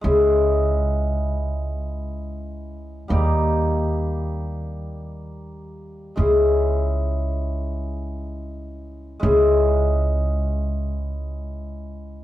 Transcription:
0.01 C#2 G#3 C#4 E4 G#4
3.08 D#2 G3 A#3 D#4 G4
6.16 C#2 G#3 C#4 E4 G#4
9.20 C#2 G#3 C#4 E4 G#4

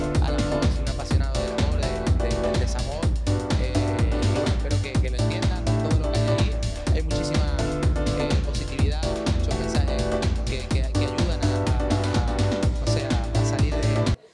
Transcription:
Already playing: D1 D3 B3 D4 F4 A4 E5
0.04 closed hi-hat
0.15 D2, kick, closed hi-hat, tambourine
0.28 D3 B3 D4 F4 A4 D5, closed hi-hat
0.38 D1, snare, open hi-hat, tambourine
0.52 D3 B3 D4 F4 A4 D5, closed hi-hat
0.62 D2, kick, snare, closed hi-hat, tambourine
0.76 closed hi-hat
0.87 E1, open hi-hat, tambourine
1.00 snare, closed hi-hat
1.11 E2, kick, closed hi-hat, tambourine
1.24 closed hi-hat
1.35 E1 E3 A3 E4 F#4 G4 D5, open hi-hat, tambourine
1.48 snare, closed hi-hat
1.58 E2, kick, snare, closed hi-hat, tambourine
1.72 closed hi-hat
1.83 E1 E3 A3 E4 F#4 G4 E5, snare, open hi-hat, tambourine
1.96 closed hi-hat
2.07 E2, kick, closed hi-hat, tambourine
2.20 E3 A3 E4 F#4 G4 D5, closed hi-hat
2.31 E1, open hi-hat, tambourine
2.44 E3 A3 E4 F#4 G4 D5, snare, closed hi-hat
2.54 E2, kick, snare, closed hi-hat, tambourine
2.68 closed hi-hat
2.79 E1, open hi-hat, tambourine
2.92 snare, closed hi-hat
3.03 G1, kick, closed hi-hat, tambourine
3.16 closed hi-hat
3.27 G2 B3 D4 F#4 G4 D5, open hi-hat, tambourine
3.40 closed hi-hat
3.50 G1, kick, snare, closed hi-hat, tambourine
3.64 closed hi-hat
3.75 G2 B3 D4 F#4 G4 E5, open hi-hat
3.88 closed hi-hat
3.99 G1, kick, closed hi-hat, tambourine
4.12 G2 B3 D4 F#4 G4 D5, closed hi-hat
4.22 G2, snare, open hi-hat, tambourine
4.36 G2 B3 D4 F#4 G4 D5, open hi-hat
4.46 G1, kick, snare, closed hi-hat, tambourine
4.60 closed hi-hat
4.71 G2, open hi-hat, tambourine
4.84 snare, closed hi-hat
4.95 A1, kick, closed hi-hat, tambourine
5.08 closed hi-hat
5.19 A2 A3 D4 E4 G4 D5, open hi-hat, tambourine
5.32 snare, closed hi-hat
5.42 A1, kick, snare, closed hi-hat, tambourine
5.56 closed hi-hat
5.67 A2 A3 D4 E4 G4 E5, snare, open hi-hat, tambourine
5.80 closed hi-hat
5.91 A1, kick, closed hi-hat, tambourine
6.04 A2 A3 D4 E4 G4 D5, closed hi-hat
6.15 A2, open hi-hat, tambourine
6.28 A2 A3 D4 E4 G4 D5, snare, closed hi-hat
6.38 A1, kick, snare, closed hi-hat, tambourine
6.52 closed hi-hat
6.63 D1, open hi-hat, tambourine
6.76 snare, closed hi-hat
6.87 D2, kick, closed hi-hat, tambourine
7.00 closed hi-hat
7.11 D1 D3 B3 D4 F4 A4 D5, open hi-hat, tambourine
7.24 closed hi-hat
7.34 D2, kick, snare, closed hi-hat, tambourine
7.48 closed hi-hat
7.59 D1 D3 B3 D4 F4 A4 E5, open hi-hat
7.72 closed hi-hat
7.83 D2, kick, closed hi-hat, tambourine
7.96 D3 B3 D4 F4 A4 D5, closed hi-hat
8.06 D1, snare, open hi-hat, tambourine
8.20 D3 B3 D4 F4 A4 D5, closed hi-hat
8.30 D2, kick, snare, closed hi-hat, tambourine
8.44 closed hi-hat
8.55 E1, open hi-hat, tambourine
8.68 snare, closed hi-hat
8.79 E2, kick, closed hi-hat, tambourine
8.92 closed hi-hat
9.03 E1 E3 A3 E4 F#4 G4 D5, open hi-hat, tambourine
9.16 snare, closed hi-hat
9.26 E2, kick, snare, closed hi-hat, tambourine
9.40 closed hi-hat
9.51 E1 E3 A3 E4 F#4 G4 E5, snare, open hi-hat, tambourine
9.64 closed hi-hat
9.75 E2, kick, closed hi-hat, tambourine
9.88 E3 A3 E4 F#4 G4 D5, closed hi-hat
9.99 E1, open hi-hat, tambourine
10.12 E3 A3 E4 F#4 G4 D5, snare, closed hi-hat
10.22 E2, kick, snare, closed hi-hat, tambourine
10.36 closed hi-hat
10.47 E1, open hi-hat, tambourine
10.60 snare, closed hi-hat
10.71 G1, kick, closed hi-hat, tambourine
10.84 closed hi-hat
10.95 G2 B3 D4 F#4 G4 D5, open hi-hat, tambourine
11.08 closed hi-hat
11.18 G1, kick, snare, closed hi-hat, tambourine
11.32 closed hi-hat
11.43 G2 B3 D4 F#4 G4 E5, open hi-hat
11.56 closed hi-hat
11.67 G1, kick, snare, closed hi-hat, tambourine
11.80 G2 B3 D4 F#4 G4 D5, closed hi-hat
11.90 G2 B3 D4 F#4 G4 E5, snare, open hi-hat, tambourine
12.04 G2 B3 D4 F#4 G4 B4, snare, open hi-hat, tambourine
12.14 G1, kick, snare, closed hi-hat
12.28 G2 B3 D4 F#4 G4 D5, snare, closed hi-hat, tambourine
12.39 G2, snare, open hi-hat, tambourine
12.52 snare, closed hi-hat
12.63 A1, kick, closed hi-hat, ride, tambourine
12.76 closed hi-hat
12.87 A2 A3 D4 E4 G4 D5, open hi-hat, tambourine
13.00 snare, closed hi-hat
13.10 A1, kick, snare, closed hi-hat, ride, tambourine
13.24 closed hi-hat
13.35 A2 A3 D4 E4 G4 E5, snare, open hi-hat, tambourine
13.48 closed hi-hat
13.59 A1, kick, closed hi-hat, ride, tambourine
13.72 A2 A3 D4 E4 G4 D5, closed hi-hat
13.83 A2, open hi-hat, tambourine
13.96 A2 A3 D4 E4 G4 D5, snare, closed hi-hat
14.06 A1, kick, snare, closed hi-hat, ride, tambourine

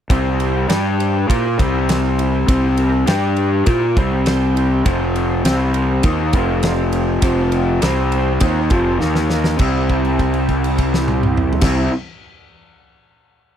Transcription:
0.09 C2 C3 G3 C4 E4 G4 C5, kick, ride
0.40 E4 G4 C5, ride
0.68 G2 G3 D4 G4 D5, snare, ride
0.98 D4 G4 C5, ride
1.28 A#2 A#3 E4 F4 G4 A#4 C5, kick, ride
1.58 C2 C3 G3 C4 E4 G4 C5, kick, ride
1.89 E4 G4 A#4, snare, ride
2.19 E4 G4 C5, ride
2.47 C2 C3 G3 C4 E4 G4, kick, ride
2.51 C5
2.77 E4 G4 A#4, ride
3.06 G2 G3 D4 G4 D5, snare, ride
3.37 D4 G4 D5, ride
3.65 A#2 A#3 E4 F4 G4 A#4 C5, kick, ride
3.97 C2 C3 G3 C4 E4 G4 C5, kick, ride
4.25 E4 G4 C5 G5, snare, ride
4.54 E4 G4 C5, ride
4.84 F1 F2 C3 F3 C4 F4 C5, kick, ride
5.15 C4 F4 C5, ride
5.43 C2 C3 G3 C4 G4 C5, snare, ride
5.71 C4 G4 A#4, ride
6.03 D#2 D#3 A#3 C4 D#4 F4 C5, kick, ride
6.33 F1 F2 C3 F3 C4 F4 C5, kick, ride
6.63 C4 F4 D5, snare, ride
6.92 C4 F4 G4, ride
7.22 F1 F2 C3 F3 C4 F4 C5, kick, ride
7.52 C4 F4 D5, ride
7.82 C2 C3 G3 C4 G4 C5, snare, ride
8.12 C4, ride
8.16 G4 C5
8.40 D#2 D#3 A#3 C4 D#4 F4 C5, kick, ride
8.70 F1 F2 C3 F3, kick, ride
8.75 C4 F4 C5
8.99 D#2 D#3 A#3 D#4 A#4, snare
9.15 snare
9.30 A#3 D#4 A#4, snare
9.44 snare
9.58 C2 C3 G3 C4 E4 G4, kick, crash
9.62 E4
9.89 kick, crash
10.05 crash
10.19 kick, crash
10.34 crash
10.49 kick, crash
10.64 crash
10.78 kick, crash
10.94 snare
11.08 high tom
11.23 mid tom
11.37 mid tom
11.53 floor tom
11.61 C2 C3 G3 C4 E4 G4, kick, snare, crash
11.65 E4

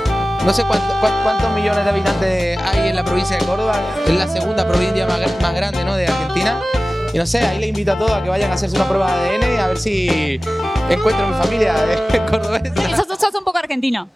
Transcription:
0.06 A1 G3 C4 E4 G4 A4, kick, closed hi-hat
0.24 muted clean electric guitar stroke
0.39 G1 G3 C4 E4 G4 A4, closed hi-hat
0.57 muted clean electric guitar stroke
0.73 muted clean electric guitar stroke, snare, closed hi-hat
1.06 G3 C4 E4 A4, closed hi-hat
1.24 muted clean electric guitar stroke
1.39 E2 G3 C4 E4 A4, kick, closed hi-hat
1.57 muted clean electric guitar stroke
1.73 muted clean electric guitar stroke, closed hi-hat
1.90 E2
2.06 A1 G3 C4 E4 A4, snare, closed hi-hat
2.24 muted clean electric guitar stroke
2.40 muted clean electric guitar stroke, closed hi-hat
2.57 C4 E4 A4
2.73 A1 G3 C4 E4 A4, kick, closed hi-hat
2.95 G4
3.06 G1 G3 C4 E4 A4, closed hi-hat
3.24 muted clean electric guitar stroke
3.40 muted clean electric guitar stroke, snare, closed hi-hat
3.73 G3 C4 E4 A4, closed hi-hat
3.91 D4, muted clean electric guitar stroke
4.06 E2 G3 C4 E4 A4, kick, closed hi-hat
4.25 E4, muted clean electric guitar stroke
4.40 A3, muted clean electric guitar stroke, closed hi-hat
4.58 E2
4.73 A1 G3 C4 E4 A4, kick, snare, closed hi-hat
4.91 muted clean electric guitar stroke
5.07 muted clean electric guitar stroke, snare
5.24 C4 E4 A4, snare
5.40 D2 C4 F4 A4, kick, closed hi-hat
5.58 muted clean electric guitar stroke
5.73 C2 C4 F4 A4, closed hi-hat
5.91 muted clean electric guitar stroke
6.07 C4, muted clean electric guitar stroke, snare, closed hi-hat
6.28 G4
6.40 C4 F4 A4, closed hi-hat
6.58 C5, muted clean electric guitar stroke
6.74 A1 C4 F4 A4, kick, closed hi-hat
6.91 muted clean electric guitar stroke
7.07 muted clean electric guitar stroke, closed hi-hat
7.25 A1
7.40 D2 C4 F4 A4, snare, closed hi-hat
7.58 muted clean electric guitar stroke
7.74 muted clean electric guitar stroke, closed hi-hat
7.91 F4 A4
8.07 D2 C4 F4 A4, kick, closed hi-hat
8.26 muted clean electric guitar stroke
8.40 C2 C4 F4 A4, closed hi-hat
8.59 muted clean electric guitar stroke
8.75 C4, muted clean electric guitar stroke, snare, closed hi-hat
8.96 G4
9.08 C4 F4 A4, closed hi-hat
9.26 C5, muted clean electric guitar stroke
9.42 A1 C4 F4 A4, kick, closed hi-hat
9.59 muted clean electric guitar stroke
9.75 muted clean electric guitar stroke, closed hi-hat
9.93 A1
10.08 E2 C4 F4 A4, snare, closed hi-hat
10.26 muted clean electric guitar stroke
10.42 muted clean electric guitar stroke, closed hi-hat
10.46 A4
10.59 F4 G4 A4
10.75 A1 G3 C4 E4 A4, kick, closed hi-hat
10.94 A4, muted clean electric guitar stroke
11.08 G1 G3 C4 E4 G4 A4, closed hi-hat
11.27 C4, muted clean electric guitar stroke
11.42 A3, muted clean electric guitar stroke, snare, closed hi-hat
11.76 G3 C4 E4 A4, closed hi-hat
11.93 muted clean electric guitar stroke
12.09 E2 G3 C4 E4 A4, kick, closed hi-hat
12.28 muted clean electric guitar stroke
12.43 muted clean electric guitar stroke, closed hi-hat
12.61 E2
12.76 A1 G3 C4 E4 A4, snare, closed hi-hat
12.95 muted clean electric guitar stroke

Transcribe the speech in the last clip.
No sé cuánto- cuán- cuántos millones de habitantes hay en la provincia de Córdoba. Es la segunda provincia más, más grande ¿no? de Argentina. Y no sé, ahí les invito a todos a que vayan a hacerse una prueba de ADN a ver si encuentro mi familia cordobesa. Sos, sos- un poco argentino.